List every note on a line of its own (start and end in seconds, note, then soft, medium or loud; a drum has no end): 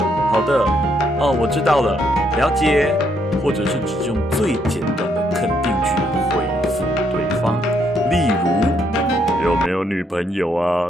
0.00 0.12 F2 medium
0.00 0.12 G#3 medium
0.00 0.32 D#4 medium
0.00 0.12 G#4 medium
0.00 0.12 C5 medium
0.00 0.32 A#5 medium
0.00 high bongo medium
0.00 high conga medium
0.17 0.63 C2 medium
0.17 0.31 G#3 medium
0.17 0.31 G#4 medium
0.17 0.31 C5 medium
0.17 high bongo soft
0.17 high conga soft
0.33 0.48 F3 medium
0.33 0.64 D#4 medium
0.33 0.48 F4 medium
0.33 0.48 F5 medium
0.33 0.65 C6 medium
0.33 high bongo medium
0.33 high conga soft
0.50 0.78 G#3 medium
0.50 0.78 G#4 medium
0.50 0.79 C5 medium
0.50 high bongo soft
0.50 high conga soft
0.65 1.44 D2 medium
0.65 0.97 C4 medium
0.65 1.01 G#5 medium
0.65 high bongo soft
0.65 low bongo medium
0.65 high conga medium
0.83 0.97 F3 medium
0.83 0.97 F4 medium
0.83 0.97 F5 medium
0.83 high bongo soft
0.83 high conga medium
0.99 1.14 F3 medium
0.99 1.95 G#3 medium
0.99 1.14 F4 medium
0.99 2.03 F5 medium
0.99 1.14 F5 medium
0.99 high bongo medium
0.99 high conga soft
1.17 1.44 G#3 medium
1.17 1.44 G#4 medium
1.17 1.44 C5 medium
1.17 high conga soft
1.33 high bongo medium
1.33 high conga medium
1.49 1.96 C#2 medium
1.49 1.77 G#3 medium
1.49 1.77 G#4 medium
1.49 1.77 B4 medium
1.49 high bongo soft
1.66 high bongo medium
1.66 high conga soft
1.83 2.10 G#3 medium
1.83 2.11 G#4 medium
1.83 2.11 B4 medium
1.83 high bongo soft
1.83 high conga soft
1.98 2.77 C2 medium
1.98 2.15 C#4 medium
1.98 2.15 A#5 medium
1.98 high bongo soft
1.98 low bongo medium
1.98 high conga soft
2.16 2.43 D#3 medium
2.16 2.23 B3 medium
2.16 2.43 D#4 medium
2.16 2.44 D#5 medium
2.16 2.24 G#5 medium
2.16 high bongo soft
2.16 high conga medium
2.31 2.63 A#3 medium
2.31 2.67 G5 medium
2.31 high bongo medium
2.31 high conga soft
2.50 2.77 G3 medium
2.50 2.77 G4 medium
2.50 2.77 A#4 medium
2.50 high conga soft
2.64 2.80 G3 medium
2.64 2.82 D#5 medium
2.64 high bongo medium
2.64 high conga medium
2.81 3.29 G2 medium
2.81 2.97 F3 medium
2.81 2.96 G3 medium
2.81 2.97 G4 medium
2.81 2.97 A#4 medium
2.81 2.98 D5 medium
2.81 high bongo soft
2.81 high conga soft
2.98 4.61 D#3 medium
2.98 3.13 D#3 medium
2.98 3.13 D#4 medium
2.98 4.61 C5 medium
2.98 3.13 D#5 medium
2.98 high bongo medium
2.98 high conga soft
3.16 3.43 G3 medium
3.16 3.43 G4 medium
3.16 3.44 A#4 medium
3.16 high bongo soft
3.16 high conga soft
3.32 4.10 C2 medium
3.32 high bongo soft
3.32 low bongo medium
3.32 high conga medium
3.49 3.63 D#3 medium
3.49 3.63 D#4 medium
3.49 3.63 D#5 medium
3.49 high bongo soft
3.49 high conga medium
3.65 3.79 D#3 medium
3.65 3.79 D#4 medium
3.65 3.80 D#5 medium
3.65 high bongo medium
3.65 high conga loud
3.82 4.10 G3 medium
3.82 4.10 G4 medium
3.82 4.10 A#4 medium
3.82 high conga medium
4.00 high bongo medium
4.15 4.61 D#2 medium
4.15 4.43 G3 medium
4.15 4.43 G4 medium
4.15 4.43 A#4 medium
4.15 high bongo soft
4.32 high bongo medium
4.32 low conga medium
4.44 high bongo medium
4.49 4.76 G3 medium
4.49 4.76 G4 medium
4.49 4.76 A#4 medium
4.55 high bongo medium
4.65 5.43 F2 medium
4.65 low bongo medium
4.65 low conga medium
4.82 4.95 D#3 medium
4.82 4.96 D#4 medium
4.82 4.96 D#5 medium
4.82 low conga medium
4.87 low bongo medium
4.98 5.29 G3 medium
4.98 5.30 D#5 medium
4.98 high bongo medium
4.98 high conga soft
5.15 5.43 G#3 medium
5.15 5.43 G#4 medium
5.15 5.43 G#5 medium
5.15 high conga soft
5.31 5.62 G#3 medium
5.31 5.66 F5 medium
5.31 high bongo medium
5.31 high conga medium
5.48 5.94 C2 medium
5.48 5.76 C4 medium
5.48 5.76 C5 medium
5.48 5.76 C6 medium
5.48 high conga soft
5.64 5.96 C4 medium
5.64 6.00 G#5 medium
5.64 high bongo medium
5.64 high conga soft
5.81 6.09 D#3 medium
5.81 6.09 D#4 medium
5.81 6.09 D#5 medium
5.81 high conga soft
5.97 6.75 C2 medium
5.97 6.29 C4 medium
5.97 6.30 G5 medium
5.97 high bongo medium
5.97 low bongo medium
5.97 high conga medium
6.13 6.28 F#3 medium
6.13 6.29 F#4 medium
6.13 6.29 F#5 medium
6.13 high conga medium
6.30 6.45 D#3 medium
6.30 6.47 A#3 medium
6.30 6.45 D#4 medium
6.30 6.45 D#5 medium
6.30 6.49 F#5 medium
6.30 high bongo medium
6.30 high conga soft
6.47 7.43 F#3 medium
6.47 6.75 A#3 medium
6.47 6.75 A#4 medium
6.47 7.44 D#5 medium
6.47 6.75 A#5 medium
6.47 high bongo soft
6.47 high conga soft
6.64 high bongo medium
6.64 high conga medium
6.80 7.27 B1 medium
6.80 6.95 D#3 medium
6.80 6.95 D#4 medium
6.80 6.95 D#5 medium
6.80 high conga soft
6.97 7.11 F#3 medium
6.97 7.11 F#4 medium
6.97 7.11 F#5 medium
6.97 high bongo medium
6.97 high conga soft
7.14 7.41 D#3 medium
7.14 7.41 D#4 medium
7.14 7.41 D#5 medium
7.14 high bongo soft
7.14 high conga soft
7.30 8.07 A#1 medium
7.30 high bongo medium
7.30 low bongo medium
7.30 high conga medium
7.46 7.74 G#3 medium
7.46 7.74 G#4 medium
7.46 7.74 G#5 medium
7.46 high bongo soft
7.46 high conga medium
7.63 7.94 G#3 medium
7.63 7.98 D#5 medium
7.63 high bongo medium
7.63 high conga soft
7.79 8.07 F3 medium
7.79 8.07 F4 medium
7.79 8.07 F5 medium
7.79 high conga soft
7.95 8.26 G#3 medium
7.95 8.27 F5 medium
7.95 high bongo medium
7.95 high conga medium
8.12 8.59 F2 medium
8.12 8.40 G#3 medium
8.12 8.40 G#4 medium
8.12 8.40 G#5 medium
8.12 high conga soft
8.28 8.44 A#3 medium
8.28 8.46 G5 loud
8.28 high bongo medium
8.28 high conga soft
8.44 8.73 C#3 medium
8.44 8.76 G#3 medium
8.44 8.73 C#4 medium
8.44 8.73 C#5 medium
8.44 8.77 F5 medium
8.44 high conga soft
8.62 9.39 D#2 medium
8.62 high bongo medium
8.62 low bongo medium
8.62 high conga medium
8.78 8.92 G3 medium
8.78 8.92 G4 medium
8.78 8.93 G5 medium
8.78 high conga medium
8.93 9.09 C#3 medium
8.93 9.01 A#3 medium
8.93 9.09 C#4 medium
8.93 9.10 C#5 medium
8.93 9.02 G5 medium
8.93 high bongo medium
8.93 high conga soft
9.09 9.39 A#3 medium
9.09 9.17 C4 medium
9.09 9.39 A#4 medium
9.09 9.19 G#5 medium
9.09 9.39 A#5 medium
9.09 high bongo soft
9.09 high conga soft
9.26 9.66 C#4 medium
9.26 9.66 A#5 medium
9.26 high bongo medium
9.26 high conga medium
9.44 9.66 A#1 medium
9.44 9.59 C#3 medium
9.44 9.59 C#4 medium
9.44 9.59 C#5 medium
9.44 high conga soft
9.61 9.66 G3 medium
9.61 9.66 G4 medium
9.61 9.66 G5 medium
9.61 high bongo medium
9.61 high conga soft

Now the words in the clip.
好的，哦，我知道了，了解。或者是只用最简短的肯定句回复对方。例如，有没有女朋友啊？